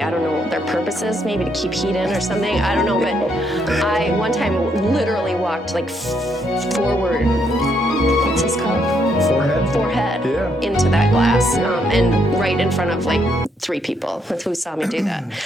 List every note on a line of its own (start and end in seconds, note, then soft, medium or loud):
0.00 0.10 G#2 medium
0.00 0.16 B3 soft
0.00 0.14 E4 medium
0.00 0.16 G#4 soft
0.15 0.50 F#2 soft
0.15 1.15 D#4 soft
0.15 0.34 F#4 soft
0.15 0.34 B4 soft
0.15 1.14 F#5 medium
0.37 0.56 D#4 soft
0.37 0.56 D#5 soft
0.55 0.90 F#2 soft
0.55 0.76 F#4 soft
0.55 0.76 B4 soft
0.76 0.96 D#4 soft
0.76 0.96 D#5 soft
0.95 1.30 F#2 soft
0.95 1.14 A#3 soft
0.95 1.14 A#4 soft
1.15 1.35 C#4 soft
1.15 1.35 C#5 soft
1.35 1.68 B1 soft
1.35 1.44 D#3 soft
1.35 1.53 D#4 soft
1.35 1.53 F#4 soft
1.35 1.63 D#5 soft
1.54 1.73 D#4 soft
1.54 1.73 F#4 soft
1.64 1.74 E3 soft
1.64 1.75 E5 soft
1.74 2.07 B1 soft
1.74 2.04 F#3 soft
1.74 1.94 D#4 soft
1.74 1.93 F#4 soft
1.74 2.11 B4 soft
1.74 2.03 F#5 medium
1.95 2.11 D#4 soft
1.95 2.11 F#4 soft
2.04 2.14 G#3 soft
2.04 2.14 G#5 medium
2.12 2.46 B1 medium
2.12 2.43 F#3 soft
2.12 2.31 D#4 soft
2.12 2.31 F#4 soft
2.12 2.52 D#5 soft
2.12 2.43 F#5 medium
2.32 2.51 D#4 soft
2.32 2.50 F#4 soft
2.43 2.52 B3 soft
2.43 2.53 B5 medium
2.51 2.84 C#2 medium
2.51 3.09 A#3 medium
2.51 2.70 E4 soft
2.51 2.70 F#4 soft
2.51 2.91 C#5 medium
2.51 3.10 A#5 medium
2.71 2.89 E4 soft
2.71 2.89 F#4 soft
2.90 3.22 C#2 medium
2.90 3.09 E4 soft
2.90 3.09 F#4 soft
2.90 3.65 A#4 medium
3.09 3.18 G#3 medium
3.09 3.28 E4 soft
3.09 3.28 F#4 soft
3.09 3.17 G#5 medium
3.29 3.61 C#2 medium
3.29 3.57 F#3 medium
3.29 3.47 E4 soft
3.29 3.48 F#4 soft
3.29 3.37 F#5 medium
3.49 3.67 E4 soft
3.49 3.67 F#4 soft
3.58 3.67 E3 soft
3.58 3.67 E5 medium
3.67 3.99 D#2 medium
3.67 3.96 D#3 medium
3.67 3.85 D#4 medium
3.67 4.44 B4 medium
3.67 3.86 B4 soft
3.67 3.95 D#5 medium
3.87 4.05 D#4 soft
3.87 4.05 B4 soft
3.97 4.06 E3 soft
3.97 4.06 E5 medium
4.05 4.39 D#2 medium
4.05 4.13 F#3 medium
4.05 4.25 D#4 soft
4.05 4.25 B4 soft
4.05 4.35 F#5 medium
4.26 4.45 D#4 soft
4.26 4.45 B4 soft
4.34 4.44 G#3 medium
4.34 4.40 G#5 medium
4.43 4.78 E2 medium
4.43 4.73 A#3 medium
4.43 4.63 C#4 soft
4.43 4.83 C#5 soft
4.43 4.63 C#5 soft
4.43 4.52 A#5 medium
4.64 4.83 C#4 soft
4.64 4.83 C#5 soft
4.74 4.83 G#3 soft
4.74 4.79 G#5 medium
4.83 5.17 F#2 soft
4.83 5.23 G#3 medium
4.83 5.02 D#4 soft
4.83 5.03 B4 soft
4.83 5.82 D#5 soft
4.83 5.23 G#5 medium
5.04 5.22 D#4 soft
5.04 5.22 B4 soft
5.23 5.58 F#2 soft
5.23 5.64 F#3 soft
5.23 5.42 D#4 soft
5.23 5.42 B4 soft
5.23 5.64 F#5 soft
5.43 5.63 D#4 soft
5.43 5.63 B4 soft
5.64 5.98 F#2 soft
5.64 5.83 C#4 soft
5.64 5.83 A#4 soft
5.84 6.04 C#4 soft
5.84 6.04 A#4 soft
6.03 6.37 B1 medium
6.03 6.32 D#3 soft
6.03 6.22 B3 soft
6.03 6.22 F#4 soft
6.03 6.41 B4 soft
6.03 6.32 D#5 medium
6.23 6.43 B3 soft
6.23 6.43 F#4 soft
6.34 6.44 E3 soft
6.34 6.44 E5 medium
6.43 6.77 B1 soft
6.43 6.73 F#3 medium
6.43 6.63 B3 soft
6.43 6.63 F#4 soft
6.43 6.83 C#5 medium
6.43 6.73 F#5 medium
6.64 6.82 B3 soft
6.64 6.82 F#4 soft
6.73 6.83 G#3 medium
6.73 6.83 G#5 medium
6.82 7.15 B1 medium
6.82 7.12 F#3 medium
6.82 7.02 B3 soft
6.82 7.02 F#4 soft
6.82 7.22 B4 medium
6.82 6.91 F#5 medium
7.03 7.22 B3 soft
7.03 7.22 F#4 soft
7.12 7.22 B3 medium
7.12 7.17 B5 medium
7.21 7.54 C#2 medium
7.21 7.29 A#3 medium
7.21 7.41 A#3 soft
7.21 7.41 E4 soft
7.21 7.59 A#4 medium
7.21 7.50 A#5 medium
7.42 7.59 A#3 soft
7.42 7.59 E4 soft
7.50 7.60 B3 medium
7.50 7.60 B5 medium
7.59 7.92 C#2 medium
7.59 7.79 A#3 soft
7.59 7.68 C#4 medium
7.59 7.79 E4 medium
7.59 7.97 G#4 medium
7.59 7.89 C#6 medium
7.80 7.97 A#3 medium
7.80 7.97 E4 soft
7.89 7.98 D#4 medium
7.89 7.99 D#6 medium
7.98 8.31 C#2 medium
7.98 8.17 A#3 medium
7.98 8.27 C#4 medium
7.98 8.16 E4 medium
7.98 8.36 A#4 medium
7.98 8.27 C#6 medium
8.17 8.36 A#3 soft
8.17 8.36 E4 soft
8.27 8.37 E4 medium
8.27 8.37 E6 medium
8.37 8.68 D#2 medium
8.37 8.65 E3 medium
8.37 8.54 B3 medium
8.37 8.55 F#4 medium
8.37 8.74 B4 medium
8.37 8.45 E5 medium
8.55 8.74 B3 medium
8.55 8.74 F#4 medium
8.64 8.74 F#3 soft
8.64 8.74 F#5 medium
8.74 9.07 E2 medium
8.74 9.03 G#3 medium
8.74 8.92 C#4 medium
8.74 8.92 E4 medium
8.74 9.12 C#5 medium
8.74 9.03 G#5 medium
8.93 9.12 C#4 medium
8.93 9.12 E4 soft
9.03 9.13 A#3 medium
9.03 9.13 A#5 medium
9.13 9.46 F#2 medium
9.13 9.43 D#3 medium
9.13 9.32 A#3 soft
9.13 9.32 E4 soft
9.13 9.53 A#4 medium
9.13 9.43 D#5 medium
9.33 9.53 A#3 soft
9.33 9.53 E4 soft
9.43 9.48 C#3 soft
9.43 9.52 C#5 soft
9.53 9.87 B1 medium
9.53 9.93 C#3 medium
9.53 9.73 B3 soft
9.53 9.73 D#4 soft
9.53 10.52 B4 soft
9.53 9.93 C#5 medium
9.74 9.92 B3 soft
9.74 9.93 D#4 soft
9.93 10.28 B1 soft
9.93 10.34 B2 soft
9.93 10.13 B3 soft
9.93 10.12 D#4 soft
9.93 10.34 B4 soft
10.14 10.33 B3 soft
10.14 10.33 D#4 soft
10.34 10.68 B1 soft
10.34 10.54 B3 soft
10.34 10.54 D#4 soft
10.55 10.74 B3 soft
10.55 10.74 D#4 soft
10.74 10.93 F#1 medium
10.74 10.93 F#2 medium
10.74 10.93 F#3 medium
10.74 10.93 F#4 medium
10.74 10.82 F#5 medium
10.93 11.13 G#1 medium
10.93 11.14 G#2 medium
10.93 11.13 G#3 medium
10.93 11.13 G#4 medium
10.93 11.13 G#5 medium
11.13 11.33 A#1 medium
11.13 11.33 A#2 medium
11.13 11.33 A#3 medium
11.13 11.33 A#4 medium
11.13 11.33 A#5 medium
11.33 11.41 B1 medium
11.33 11.41 B2 medium
11.33 11.53 B3 medium
11.33 11.41 B4 medium
11.33 11.52 B5 medium
11.53 11.61 F#1 medium
11.53 11.61 F#2 medium
11.53 11.82 F#3 medium
11.53 11.82 F#4 medium
11.53 11.82 F#5 medium
11.81 11.86 G#2 medium
11.81 11.91 G#3 medium
11.81 11.92 G#4 medium
11.81 11.92 G#5 medium
11.91 12.11 A#1 medium
11.91 12.10 A#2 medium
11.91 11.99 A#3 medium
11.91 12.11 A#4 medium
11.91 11.99 A#5 medium
12.11 12.30 G#1 medium
12.11 12.30 G#2 medium
12.11 12.19 G#3 medium
12.11 12.30 G#4 medium
12.11 12.19 G#5 medium
12.30 12.88 F#1 medium
12.30 12.88 F#2 medium
12.30 12.87 F#3 medium
12.30 12.88 F#4 medium
12.30 12.87 F#5 medium
13.06 13.41 E1 medium
13.06 13.41 E2 medium
13.06 13.25 G#3 medium
13.06 13.25 G#4 soft
13.06 13.25 E5 soft
13.06 13.16 B5 medium
13.26 13.45 B3 soft
13.26 13.45 E4 soft
13.26 13.45 B4 soft
13.26 13.45 G#5 soft
13.26 13.45 C#6 medium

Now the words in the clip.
I don't know their purposes, maybe to keep heat in or something. I don't know, but I one time literally walked like f- forward. What's this called? Forehead? forehead Yeah. into that glass Yeah. um, and right in front of like three people that's who saw me do that